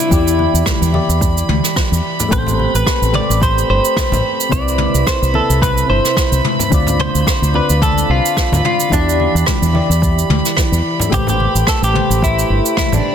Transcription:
Already playing: synth keys D3 C4 F4 D5, clean electric guitar E4, synth texture B5
0.09 fingered electric bass E2, synth keys E3 E4 G4, kick, cabasa
0.14 synth keys D5
0.28 cabasa
0.39 high conga
0.54 fingered electric bass E2, cabasa
0.66 kick, cross-stick, mid tom, cabasa
0.82 fingered electric bass E2, cabasa
0.92 synth keys E3 E4 G4 D5, high conga
1.09 fingered electric bass E2, cabasa
1.21 kick, cabasa
1.38 cabasa
1.49 fingered electric bass D2, mid tom
1.64 cross-stick, cabasa
1.76 kick, cross-stick, cabasa
1.92 fingered electric bass E2, cabasa
2.20 low conga, cabasa
2.29 fingered electric bass A1, synth keys A3 G4 A4, kick, mid tom, cabasa
2.33 clean electric guitar C5
2.47 low conga, cabasa
2.59 high conga
2.74 fingered electric bass A1, clean electric guitar B4, cabasa
2.86 kick, cross-stick, cabasa
3.02 fingered electric bass A1, cabasa
3.12 synth keys A3 G4 B4 C5, clean electric guitar D5, mid tom, high conga
3.30 fingered electric bass A1, cabasa
3.42 clean electric guitar C5, kick, cabasa
3.58 cabasa
3.69 fingered electric bass G1, clean electric guitar C5
3.85 cabasa
3.97 kick, cross-stick, mid tom, cabasa
4.12 fingered electric bass A1, high conga, low conga, cabasa
4.40 cabasa
4.49 fingered electric bass C2, synth keys C3 C4 E4, clean electric guitar D5, kick, cabasa
4.54 synth keys B4
4.68 cabasa
4.78 mid tom, high conga
4.94 fingered electric bass C2, cabasa
5.07 clean electric guitar C5, kick, cross-stick, cabasa
5.22 fingered electric bass C2, cabasa
5.33 synth keys C3 C4 E4 B4, clean electric guitar A4, high conga
5.49 fingered electric bass C2, cabasa
5.62 clean electric guitar B4, kick, mid tom, cabasa
5.78 cabasa
5.86 fingered electric bass G1, synth keys C3 C4 E4, clean electric guitar C5
5.92 synth keys C5
6.05 cross-stick, cabasa
6.17 kick, cross-stick, cabasa
6.32 fingered electric bass C2, cabasa
6.44 mid tom
6.59 low conga, cabasa
6.69 fingered electric bass D2, synth keys D3 C4 F4, kick, cabasa
6.74 synth keys D5
6.87 low conga, cabasa
6.99 clean electric guitar C5, mid tom, high conga
7.15 fingered electric bass D2, cabasa
7.27 clean electric guitar C5, kick, cross-stick, cabasa
7.42 fingered electric bass D2, cabasa
7.53 synth keys D3 C4 F4 D5, clean electric guitar B4, high conga
7.70 fingered electric bass D2, cabasa
7.82 clean electric guitar A4, kick, mid tom, cabasa
7.98 cabasa
8.09 fingered electric bass C2, clean electric guitar F4
8.26 cabasa
8.37 kick, cross-stick, cabasa
8.52 fingered electric bass D2, high conga, low conga, cabasa
8.65 clean electric guitar F4, mid tom
8.80 cabasa
8.89 fingered electric bass E2, synth keys E3 E4 G4, clean electric guitar D4, kick, cabasa
8.94 synth keys D5
9.09 cabasa
9.20 high conga
9.35 fingered electric bass E2, cabasa
9.46 kick, cross-stick, mid tom, cabasa
9.62 fingered electric bass E2, cabasa
9.73 synth keys E3 E4 G4 D5, high conga
9.89 fingered electric bass E2, cabasa
10.02 kick, cabasa
10.19 cabasa
10.29 fingered electric bass D2, mid tom
10.45 cross-stick, cabasa
10.57 kick, cross-stick, cabasa
10.72 fingered electric bass E2, cabasa
10.99 low conga, cabasa
11.09 fingered electric bass A1, synth keys A3 G4 B4, kick, mid tom, cabasa
11.14 clean electric guitar G4, synth keys C5
11.27 clean electric guitar G4, low conga, cabasa
11.40 high conga
11.55 fingered electric bass A1, cabasa
11.67 clean electric guitar A4, kick, cross-stick, cabasa
11.82 fingered electric bass A1, clean electric guitar G4, cabasa
11.94 synth keys A3 G4 B4 C5, mid tom, high conga
12.10 fingered electric bass A1, cabasa
12.22 clean electric guitar E4, kick, cabasa
12.39 cabasa
12.50 fingered electric bass G1
12.66 cabasa
12.77 clean electric guitar E4, kick, cross-stick, mid tom, cabasa
12.92 fingered electric bass A1, clean electric guitar D4, high conga, low conga, cabasa

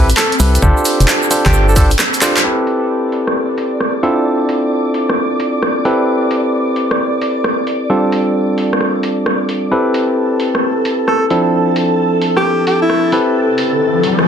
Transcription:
Already playing: fm bass A1, string machine C4 B5
0.09 closed hi-hat, shaker
0.17 alto saxophone A4, cross-stick, clap, shaker
0.32 closed hi-hat
0.40 fm bass C2, tine electric piano C4 E4 G4 A4 B4, open hi-hat, shaker
0.55 closed hi-hat, shaker
0.62 fm bass G1, tine electric piano D4 F4 G4 A4 C5, kick, shaker
0.77 shaker
0.85 open hi-hat, shaker
1.00 fm bass F1, closed hi-hat, shaker
1.08 clap, shaker
1.23 shaker
1.31 tine electric piano D4 F4 G4 A4 C5, open hi-hat, shaker
1.45 fm bass G1, tine electric piano D4 F4 G4 A4 C5, alto saxophone G4, kick, cross-stick, clap, closed hi-hat, shaker
1.53 cross-stick, shaker
1.69 alto saxophone A4, shaker
1.76 tine electric piano D4 F4 G4 A4 C5, alto saxophone A4, kick, open hi-hat, shaker
1.90 closed hi-hat, shaker
1.99 cross-stick, clap, shaker
2.14 closed hi-hat, shaker
2.21 tine electric piano D4 F4 G4 A4 C5, clap, open hi-hat, shaker
2.37 clap, closed hi-hat, shaker
2.44 tine electric piano C4 E4 G4 A4 B4, string machine D5 D6
2.67 open hi-hat
3.12 open hi-hat
3.27 cross-stick
3.58 open hi-hat
3.80 cross-stick
4.03 tine electric piano C4 D4 E4 F4 A4, open hi-hat
4.49 open hi-hat
4.94 open hi-hat
5.09 cross-stick
5.40 open hi-hat
5.63 cross-stick
5.85 tine electric piano C4 E4 G4 A4 B4, open hi-hat
6.31 open hi-hat
6.76 open hi-hat
6.91 cross-stick
7.22 open hi-hat
7.44 cross-stick
7.67 open hi-hat
7.90 tine electric piano G3 C4 D4 F4 A4
8.12 open hi-hat
8.58 open hi-hat
8.73 cross-stick
8.81 cross-stick
9.03 open hi-hat
9.26 cross-stick
9.49 open hi-hat
9.71 tine electric piano C4 E4 G4 A4 B4, string machine A4 A5
9.94 open hi-hat
10.40 open hi-hat
10.55 cross-stick
10.85 open hi-hat
11.08 alto saxophone A4, cross-stick
11.30 tine electric piano F3 C4 D4 E4 A4, open hi-hat
11.76 open hi-hat
12.22 open hi-hat
12.37 alto saxophone G4, cross-stick
12.67 alto saxophone G4, open hi-hat
12.82 alto saxophone E4
12.90 cross-stick
13.12 tine electric piano C4 E4 G4 A4 B4, open hi-hat
13.35 riser
13.58 open hi-hat
14.03 open hi-hat
14.19 cross-stick

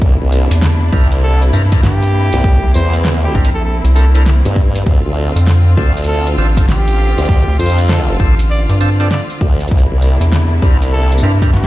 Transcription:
0.02 wobble bass C2, string section C3 A#3 D4 E4, kick
0.21 wobble bass C2
0.32 tambourine
0.51 analog synth bass E2, closed hi-hat
0.62 snare
0.92 wobble bass C2, tonewheel organ C4 D4 E4 A#4, kick, snare
1.12 closed hi-hat
1.23 trumpet A4
1.42 closed hi-hat
1.53 analog synth bass G2, tonewheel organ C4 D4 E4 A#4, tambourine
1.72 tonewheel organ C4 D4 E4 A#4, kick, closed hi-hat
1.83 analog synth bass G2, trumpet G4, snare
2.02 closed hi-hat
2.33 wobble bass C2, closed hi-hat
2.44 wobble bass C2, string section C4, kick
2.63 analog synth bass C2
2.74 wobble bass E2, trumpet C5, tambourine
2.93 closed hi-hat
3.05 snare
3.16 wobble bass D#2
3.24 trumpet G4
3.35 analog synth bass A#1, tonewheel organ C4 D4 E4 A#4, kick
3.45 closed hi-hat
3.54 trumpet A4
3.65 trumpet A4
3.84 analog synth bass C2, closed hi-hat
3.95 tonewheel organ C4 D4 E4 A#4, trumpet A4, tambourine
4.15 tonewheel organ C4 D4 E4 A#4, trumpet A4, closed hi-hat
4.26 snare
4.45 wobble bass G2, closed hi-hat
4.56 kick
4.76 closed hi-hat
4.86 wobble bass D2, string section D3 F4, kick
5.06 wobble bass D2
5.36 analog synth bass F2, closed hi-hat, tambourine
5.47 snare
5.77 wobble bass D2, tonewheel organ C4 D4 F4 A4, kick, snare
5.97 closed hi-hat
6.04 trumpet A4, closed hi-hat
6.14 closed hi-hat
6.27 closed hi-hat
6.38 analog synth bass A1, tonewheel organ C4 D4 F4 A4
6.57 tonewheel organ C4 D4 F4 A4, kick, closed hi-hat, tambourine
6.68 analog synth bass A1, trumpet G4, snare
6.88 closed hi-hat
7.17 wobble bass D2, closed hi-hat
7.29 wobble bass D2, kick
7.48 analog synth bass D2
7.59 wobble bass F2, trumpet C5, tambourine
7.66 tambourine
7.69 tambourine
7.78 closed hi-hat
7.89 trumpet A4, snare
8.09 trumpet A4
8.20 analog synth bass A1, tonewheel organ C4 D4 F4 A4, kick
8.39 closed hi-hat
8.50 trumpet D5
8.69 analog synth bass G2, trumpet D5, closed hi-hat
8.81 tonewheel organ C4 D4 F4 A4, tambourine
9.00 tonewheel organ C4 D4 F4 A4, trumpet D5, closed hi-hat
9.11 trumpet D5, snare
9.30 closed hi-hat
9.41 wobble bass D2, kick
9.60 closed hi-hat
9.68 wobble bass C2, string section C3 A#3 D4 E4, kick, closed hi-hat
9.78 closed hi-hat
9.91 wobble bass C2
10.02 tambourine
10.21 analog synth bass E2, closed hi-hat
10.32 snare
10.62 wobble bass C2, tonewheel organ C4 D4 E4 A#4, kick, snare
10.82 closed hi-hat
10.93 trumpet A4
11.12 closed hi-hat
11.18 tambourine
11.23 analog synth bass G2, tonewheel organ C4 D4 E4 A#4
11.42 tonewheel organ C4 D4 E4 A#4, kick, closed hi-hat
11.53 analog synth bass G2, trumpet G4, snare
11.64 snare

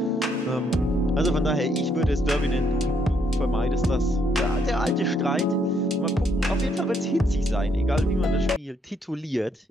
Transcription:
Already playing: french horn section C#3 E3 A3, tine electric piano A3 B3 C#4 E4 A4
0.22 clap, closed hi-hat
0.72 808-style bass E1, tine electric piano F3 B3 C#4 D#4 G#4, french horn section B3 F4, kick, closed hi-hat
1.25 closed hi-hat
1.76 closed hi-hat
2.03 808-style bass E1, kick
2.30 clap, closed hi-hat
2.81 closed hi-hat
3.06 808-style bass E1, kick
3.33 closed hi-hat
3.82 808-style bass E1, tine electric piano F3 B3 C#4 D#4 F4, kick, closed hi-hat
4.36 clap, closed hi-hat
4.86 tine electric piano F3 B3 C#4 D#4 G#4, closed hi-hat
5.37 tine electric piano F#3 A3 C#4 E4 G#4, french horn section F#3 A3 E4, closed hi-hat
5.91 closed hi-hat
6.08 closed hi-hat
6.17 808-style bass E1, kick
6.25 closed hi-hat
6.42 clap, closed hi-hat
6.60 closed hi-hat
6.77 closed hi-hat
6.95 closed hi-hat
7.20 808-style bass E1, kick
7.46 french horn section E4, closed hi-hat
7.72 808-style bass B1
7.96 808-style bass E1, tine electric piano F#3 A3 C#4 E4 F#4, kick, closed hi-hat
8.06 tine electric piano G#4
8.23 nylon-string guitar G#4 E5
8.49 nylon-string guitar E4 C#5, tine electric piano B4 E5, clap, closed hi-hat

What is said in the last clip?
Ähm, also von daher, ich würde es Derby nennen, du, du vermeidest das. Der, der alte Streit. Mal gucken. Auf jeden Fall wird es hitzig sein, egal wie man das Spiel tituliert.